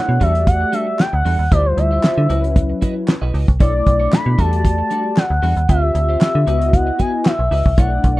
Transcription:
Already playing: A3 D4 E4 C#5 F#5
0.08 B2, muted clean electric guitar stroke
0.20 E2 G3 A3 D4 F#4 G4 A4 D5 E5, kick, closed hi-hat
0.34 muted clean electric guitar stroke, closed hi-hat
0.47 F#5, kick, closed hi-hat
0.61 muted clean electric guitar stroke
0.72 G3 D4 F#4 A4 E5, closed hi-hat
0.87 muted clean electric guitar stroke
0.99 G5, muted clean electric guitar stroke, snare, clap, closed hi-hat
1.13 D2 F#5, muted clean electric guitar stroke
1.25 E2 G3 D4 F#4 A4 F#5, open hi-hat
1.39 D#2, muted clean electric guitar stroke
1.51 D2 G3 E4 F4 G4 B4 C5 D5 E5, kick, closed hi-hat
1.58 C5
1.65 C5, muted clean electric guitar stroke
1.77 D2 E5, muted clean electric guitar stroke, closed hi-hat
1.91 F4 G4 C5 E5
2.03 D3, muted clean electric guitar stroke, snare, clap, closed hi-hat
2.17 D3, muted clean electric guitar stroke
2.29 C#2 F#3 C#4 E4 F#4 B4 D#5, closed hi-hat
2.44 muted clean electric guitar stroke, closed hi-hat
2.56 kick, closed hi-hat
2.70 muted clean electric guitar stroke
2.82 E4 F#4 B4 D#5, kick, closed hi-hat
2.96 muted clean electric guitar stroke
3.08 muted clean electric guitar stroke, snare, clap, closed hi-hat
3.22 B1 E4 F#4 B4 D#5
3.34 C#2 E4 F#4 B4 D#5, open hi-hat
3.48 C2, muted clean electric guitar stroke, kick, closed hi-hat
3.60 B1 A3 D4 E4 A4 C#5 D5, kick, closed hi-hat
3.74 muted clean electric guitar stroke
3.86 B1, muted clean electric guitar stroke, kick, closed hi-hat
4.00 D4 E4 A4 C#5
4.12 B2 B5, snare, clap, closed hi-hat
4.26 B2, muted clean electric guitar stroke
4.38 E2 G3 A3 D4 F#4 G4 A4 D5 A5, kick, closed hi-hat
4.52 muted clean electric guitar stroke, closed hi-hat
4.65 kick, closed hi-hat
4.78 muted clean electric guitar stroke
4.90 G3 D4 F#4 A4, closed hi-hat
5.04 muted clean electric guitar stroke
5.16 F#5, muted clean electric guitar stroke, snare, clap, closed hi-hat
5.30 D2, muted clean electric guitar stroke
5.42 E2 G3 D4 F#4 A4, open hi-hat
5.56 D#2, muted clean electric guitar stroke, closed hi-hat
5.69 D2 C4 F4 G4 C5 E5, kick, closed hi-hat
5.83 muted clean electric guitar stroke
5.95 D2, muted clean electric guitar stroke, closed hi-hat
6.09 F4 G4 C5 E5
6.21 D3, snare, clap, closed hi-hat
6.35 D3, muted clean electric guitar stroke
6.47 C#2 B3 E4 F#4 B4 D#5, closed hi-hat
6.61 muted clean electric guitar stroke, closed hi-hat
6.73 F#5, kick, closed hi-hat
6.87 muted clean electric guitar stroke
6.99 E4 F#4 B4 D#5 G#5, kick, closed hi-hat
7.25 E5, muted clean electric guitar stroke, snare, clap, closed hi-hat
7.39 B1, muted clean electric guitar stroke
7.51 C#2 E4 F#4 B4 D#5, open hi-hat
7.65 C2, muted clean electric guitar stroke, kick
7.77 B1 A3 D4 E4 A4 C#5 D5 F#5, kick, closed hi-hat
7.91 muted clean electric guitar stroke
8.03 B1, muted clean electric guitar stroke, kick, closed hi-hat

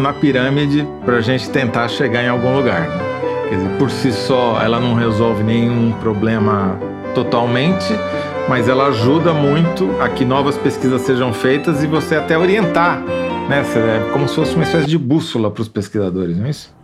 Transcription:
Already playing: D2 D4 G4 C6
0.10 D3 G4 B5
0.33 D4
0.56 D2 D3 F#4
0.79 D4 F#4
1.02 G2 B3 G4 E5
1.24 B3 G4 A4
1.46 B3 D4 G4 B4 D5
1.68 B3 G4 C5
1.90 B3 D4 G4 B4
2.12 B3 G4 D5
2.35 F#2 C3 F#5
2.57 C4 A4
2.79 D4 A4
3.00 C4 A4 C5
3.21 D4 A4 B4 A5
3.44 C4 A4
3.65 G2 B2 G4 G5
3.87 B3 G4 A4
4.10 B2 D4 G4 B4
4.32 B3 G4 C5
4.54 C2 E3 D5 E5
4.77 G3 G4 C5
5.00 D2 G3 C5 D5
5.24 G3 G4
5.46 G3 D4 G4 B4 D5
5.69 G3 G4 E5
5.91 D2 F#3 F#5
6.13 A3 F#4 G5
6.36 G2 G4
6.59 B3 G4 A4
6.81 D3 D4 G4 B4 D5
7.03 B3 G4 C5
7.25 D3 D4 G4 B4
7.47 B3 G4 D5
7.69 F#2 F#5
7.91 C4 A4
8.13 D3 D4 A4
8.34 C4 A4 C5
8.56 D3 D4 A4 B4 E5
8.78 C4 A4
8.99 G2 D3 B4 D5
9.20 B3 G4 D5
9.42 C2 G3 E5
9.65 C4 G4 C5
9.87 D2 F#3 B4 F#5
10.10 C4 F#4 A4
10.33 G2 B3 A4 G5
10.58 B3 G4
10.80 B3 D4 G4 B5
11.04 B3 G4 C6
11.27 D4 G4 D6
11.50 B3 G4 E6
11.72 F2 C4 C5
11.95 F4 G4 G5
12.17 C4 F4 A4 F5
12.39 E4 F4 E5
12.62 D4 F4 C5 D5
12.83 C4 F4 C5
13.06 F2 C4 D4 C5
13.28 A#3 F4 A#4
13.51 A#3 D4 D5
13.73 F4
13.95 F4 A#4
14.18 F4
14.40 E2 C4 G4 C5
14.62 G4 G5

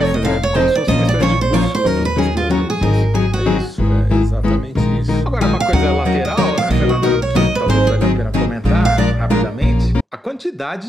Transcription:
Already playing: F1 F3 C4 D#4 A4
0.03 C#5
0.14 D#5
0.24 F3 C4 D#4 A4 F5
0.43 C#5
0.55 F3 C4 D#4 A4 C5
0.75 D5
0.87 A#1 F3 A#3 C#4 F4 C5 D#5
1.09 D5
1.20 F3 A#3 C#4 F4 C5 C#5
1.41 C5
1.52 F3 A#3 C#4 F4 C5 C#5
1.75 C5
1.84 D#2 D#3 F#3 C#4 D#4 A#4
2.05 B4
2.16 D#3 F#3 C#4 D#4 G#4 A#4
2.37 F4
2.49 D#3 F#3 C#4 D#4 F#4 A#4
2.70 G#4
2.81 G#1 D#3 F#3 C4 D#4 G#4 A#4
3.14 D#3 F#3 C4 D#4 G#4
3.33 F#4
3.46 D#3 F#3 C4 D#4 G#4
3.78 G#1 D#3 G#3 B3 E4 G#4
4.10 D#3 G#3 B3 E4 G#4
4.43 D#3 G#3 B3 E4 G#4
4.75 A#1 D#3 G#3 D#4 F4 A#4
5.08 D#3 G#3 D#4 F4 A#4
5.41 D#3 G#3 D#4 F4 A#4 G#5
5.60 F5
5.72 D#2 D#3 F#3 C#4 D#4 A#4 F#5
6.05 D#3 F#3 C#4 D#4 A#4
6.25 D#5
6.37 D#3 F#3 C#4 D#4 A#4 C#5
6.58 F5
6.69 B1 B2 D#3 F#3 A#3 B3 D#4 F#4 A#4 D#5
6.89 F#4
7.02 B2 D#3 F#3 A#3 B3 D#4 F#4 A#4
7.22 C#5
7.35 B2 D#3 F#3 A#3 B3 D#4 F#4 A#4 D#5
7.55 B4
7.66 G#1 D#3 F#3 C4 D#4 G#4 C5
7.87 G#4
8.01 D#3 F#3 C4 D#4 G#4
8.34 D#3 F#3 C4 D#4 G#4
8.64 A#1 F3 G#3 D4 F4 A#4
8.85 F5
8.97 F3 G#3 D4 F4 A#4 D5
9.30 F3 G#3 D4 F4 A#4
9.61 A#1 F3 A#3 C#4 F4 A#4
9.95 F3 A#3 C#4 F4 A#4

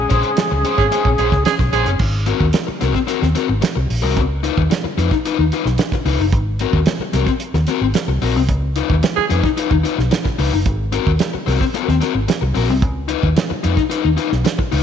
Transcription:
Already playing: C#3 G#3 C#4 G#4
0.10 A#1 C#4 G#4 C5, kick, closed hi-hat
0.23 closed hi-hat
0.37 muted overdriven electric guitar stroke, snare, closed hi-hat
0.51 C#2, muted overdriven electric guitar stroke
0.65 C#4 G#4 C5, closed hi-hat
0.78 G#1 G#4, muted overdriven electric guitar stroke, kick, snare
0.92 C#4 G#4 C5, closed hi-hat
1.05 A#1, muted overdriven electric guitar stroke, kick
1.18 A#1 C#4 G#4 C5, closed hi-hat
1.32 C#2, muted overdriven electric guitar stroke, kick, snare
1.45 G#4, muted overdriven electric guitar stroke, snare, closed hi-hat
1.59 B1, muted overdriven electric guitar stroke, kick, snare
1.72 A#1 C#4 G#4 C5, closed hi-hat
1.86 F#1, muted overdriven electric guitar stroke, closed hi-hat
1.99 G#1, kick, crash
2.26 C4 F#4 A#4, closed hi-hat
2.41 D#2, kick
2.53 muted overdriven electric guitar stroke, snare, closed hi-hat
2.67 muted overdriven electric guitar stroke, muted fingered electric bass stroke
2.81 C2 C4 F#4 A#4, snare, closed hi-hat
2.94 muted overdriven electric guitar stroke, kick, snare
3.07 C4 F#4 A#4, closed hi-hat
3.22 D#2, muted overdriven electric guitar stroke, snare
3.35 C4 F#4 A#4, snare, closed hi-hat
3.48 G#1, muted overdriven electric guitar stroke
3.61 muted overdriven electric guitar stroke, snare, closed hi-hat
3.76 C2, muted overdriven electric guitar stroke
3.90 A#1, open hi-hat
4.02 C2 C4 F#4 A#4
4.17 C#2, kick, closed hi-hat
4.43 D#4 F4 B4, closed hi-hat
4.58 D#2, kick
4.70 muted overdriven electric guitar stroke, snare, closed hi-hat
4.84 muted fingered electric bass stroke, muted overdriven electric guitar stroke
4.98 F2 D#4 F4 B4, closed hi-hat
5.11 muted overdriven electric guitar stroke, kick, snare
5.25 D#4 F4 B4, closed hi-hat
5.39 D#2, muted overdriven electric guitar stroke
5.52 D#4 F4 B4, closed hi-hat
5.65 B1, muted overdriven electric guitar stroke, snare
5.78 muted overdriven electric guitar stroke, snare, closed hi-hat
5.92 muted overdriven electric guitar stroke, kick, snare
6.05 C#2 D#4 F4 B4, open hi-hat
6.19 F#1, muted overdriven electric guitar stroke
6.33 G#1, kick, closed hi-hat
6.59 C4 F#4 A#4, closed hi-hat
6.73 D#2, kick
6.86 muted overdriven electric guitar stroke, snare, closed hi-hat
7.00 muted fingered electric bass stroke, muted overdriven electric guitar stroke
7.13 C2 C4 F#4 A#4, snare, closed hi-hat
7.26 muted overdriven electric guitar stroke, kick, snare
7.40 closed hi-hat
7.54 D#2, muted overdriven electric guitar stroke, snare
7.67 C4 F#4 A#4, snare, closed hi-hat
7.81 G#1, muted overdriven electric guitar stroke
7.94 muted overdriven electric guitar stroke, snare, closed hi-hat
8.08 C2, muted overdriven electric guitar stroke
8.22 A#1 C4 F#4 A#4, open hi-hat
8.36 C2, muted overdriven electric guitar stroke
8.49 C#2, kick, closed hi-hat
8.76 D#4 F4 B4, closed hi-hat
8.90 D#2, kick
9.03 muted overdriven electric guitar stroke, snare, closed hi-hat
9.16 G#4, muted overdriven electric guitar stroke, muted fingered electric bass stroke
9.30 F2 D#4 F4 B4, closed hi-hat
9.44 muted overdriven electric guitar stroke, kick, snare
9.57 D#4 F4 B4, closed hi-hat
9.71 D#2, muted overdriven electric guitar stroke, kick
9.83 D#4 F4 B4, closed hi-hat
9.98 B1, muted overdriven electric guitar stroke, snare
10.11 muted overdriven electric guitar stroke, snare, closed hi-hat
10.25 muted overdriven electric guitar stroke, kick, snare
10.39 C#2 D#4 F4 B4, open hi-hat
10.53 F#1, muted overdriven electric guitar stroke
10.66 G#1, kick, closed hi-hat
10.92 C4 F#4 A#4, closed hi-hat
11.07 D#2, kick
11.19 muted overdriven electric guitar stroke, snare, closed hi-hat
11.34 muted overdriven electric guitar stroke, muted fingered electric bass stroke
11.46 C2 C4 F#4 A#4, snare, open hi-hat
11.60 muted overdriven electric guitar stroke, kick, snare
11.74 C4 F#4 A#4, closed hi-hat
11.88 D#2, muted overdriven electric guitar stroke, snare
12.00 C4 F#4 A#4, snare, closed hi-hat
12.15 G#1, muted overdriven electric guitar stroke
12.28 muted overdriven electric guitar stroke, snare, closed hi-hat
12.41 C2, muted overdriven electric guitar stroke
12.54 A#1 C4 F#4 A#4, open hi-hat
12.68 C2, muted overdriven electric guitar stroke
12.82 C#2, kick, closed hi-hat
13.08 D#4 F4 B4, closed hi-hat
13.23 D#2, kick
13.37 muted overdriven electric guitar stroke, snare, closed hi-hat
13.50 muted overdriven electric guitar stroke, muted fingered electric bass stroke
13.63 F2 D#4 F4 B4, closed hi-hat
13.76 muted overdriven electric guitar stroke, kick, snare
13.90 D#4 F4 B4, closed hi-hat
14.04 D#2, muted overdriven electric guitar stroke
14.17 D#4 F4 B4, closed hi-hat
14.31 B1, muted overdriven electric guitar stroke, snare
14.45 muted overdriven electric guitar stroke, snare, closed hi-hat
14.58 muted overdriven electric guitar stroke, kick
14.72 C#2 D#4 F4 B4, open hi-hat

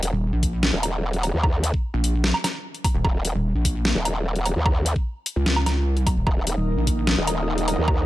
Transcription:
Already playing: D#1
0.03 closed hi-hat
0.13 D#1
0.33 A#1
0.43 kick, closed hi-hat
0.63 snare
0.73 D#1
0.83 closed hi-hat, low woodblock
1.13 closed hi-hat
1.23 open hi-hat, low woodblock
1.34 D#2
1.43 kick, low woodblock
1.64 closed hi-hat
1.74 kick
1.94 A#1
2.04 closed hi-hat
2.24 snare
2.34 low woodblock
2.44 snare, closed hi-hat, low woodblock
2.74 closed hi-hat
2.84 kick, open hi-hat, low woodblock
2.95 D#1
3.05 D#1, kick, low woodblock
3.25 closed hi-hat
3.35 D#1
3.55 A#1
3.65 kick, closed hi-hat
3.85 snare
3.95 D#1
4.05 closed hi-hat, low woodblock
4.36 closed hi-hat
4.46 open hi-hat, low woodblock
4.56 D#2
4.66 kick, low woodblock
4.86 closed hi-hat
4.96 kick
5.26 closed hi-hat
5.36 C#2
5.46 snare
5.56 low woodblock
5.66 snare, closed hi-hat, low woodblock
5.92 C2
5.97 closed hi-hat
6.07 kick, open hi-hat, low woodblock
6.17 D#1
6.27 D#1 D#3 A#3 A#4 D#5, kick, low woodblock
6.47 closed hi-hat
6.57 D#1
6.77 A#1
6.87 kick, closed hi-hat
7.07 snare
7.17 D#1
7.27 closed hi-hat, low woodblock
7.58 closed hi-hat
7.68 open hi-hat, low woodblock
7.78 D#2
7.88 kick, low woodblock

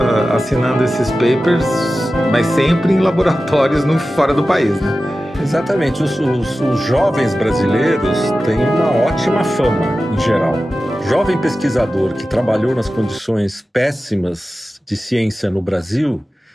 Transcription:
Already playing: E3 G#3
0.00 B1 G#4
0.16 D4 E4 G#4 E5
0.33 D4 E4 G#4 E5
0.51 B1 D3 E3 E4, concert bass drum, snare
0.70 G#3 D4 E4 G#4 E5
0.87 D4 E4 G#4 E5, snare
1.05 A1 C3 A3 C4 E4 A4 E5, concert bass drum, snare, crash
1.25 snare
1.42 B3 B4, snare
1.59 A1 C4 E4 C5 E5, concert bass drum, snare
1.96 B3 B4, snare
2.12 A1 E3 C4 E4 C5 E5, concert bass drum, snare
2.31 D4 D5
2.49 C4 C5
2.66 A1 C3 A3 C4 E4 A4 E5, concert bass drum, snare
2.95 F4
3.02 E3 E4, snare
3.20 G1 E3 G3 C4 E4 G4 E5, concert bass drum, snare
3.39 snare
3.57 snare
3.74 G1 C3, concert bass drum, snare
3.93 F5
4.10 D3, snare
4.27 G1 E3 B3 D4 G4 G5, concert bass drum, snare
4.64 D3
4.81 G1 E3 F3 B3 D4 F4 G4 G5, concert bass drum, snare
4.99 F3 G3 G4
5.34 C2 D3 A3 A4, concert bass drum, snare, crash
5.52 C4 E4 G4 G5, snare
5.70 B3 C4 E4 G4 B4 G5, snare
5.87 G1 C4 C5, concert bass drum, snare
6.05 C4 E4 G4 G5
6.24 B3 C4 E4 G4 B4 G5, snare
6.42 C2 C3 C4 C5, concert bass drum, snare
6.59 C4 D4 E4 G4 D5 G5
6.78 C4 E4 G4 G5
6.95 G1 E3 C4 C5, concert bass drum, snare
7.13 G3 C4 E4 G4 G5
7.31 C4 E4 G4 G5, snare
7.49 B1 D3 B3 B4, concert bass drum, snare
7.67 D4 E4 G#4 E5, snare
7.85 A3 D4 E4 G#4 A4 E5, snare
8.03 B1 G#3 G#4, concert bass drum, snare
8.21 D4 E4 G#4 E5
8.38 E3 D4 E4 G#4 E5, snare
8.56 B1 E3 G#3 G#4, concert bass drum, snare
8.73 F3 D4 E4 G#4 E5
8.91 E3 D4 E4 G#4 E5
9.09 B1 E3 E4, concert bass drum, snare
9.26 G#3 D4 E4 G#4 E5
9.45 D4 E4 G#4 E5, snare
9.62 A1 D3 A3 A4, concert bass drum, snare, crash
9.80 C4 E4 E5, snare
9.97 B3 C4 E4 B4 E5, snare
10.16 E2 C3 C4 C5, concert bass drum, snare
10.33 C4 E4 E5
10.52 B3 C4 E4 B4 E5, snare
10.69 G1 G3 C4 C5, concert bass drum, snare
10.87 C4 D4 E4 G4 D5 E5
11.05 C4 E4 G4 C5 E5
11.24 G1 B3 B4, concert bass drum, snare
11.41 D4 F4 G4 G#5
11.59 B3 D4 F4 G4 B4 G#5, snare
11.77 C2 E3 C4 C5, concert bass drum, snare
11.95 C4 E4 G4 G5, snare
12.13 C4 E4 G4 G5, snare
12.31 G1 E3, concert bass drum, snare
12.49 C4 E4 G4 G5
12.66 F3 C4 E4 G4 G5, snare
12.84 C2 G3, concert bass drum, snare
13.03 C4 E4 G4 G5

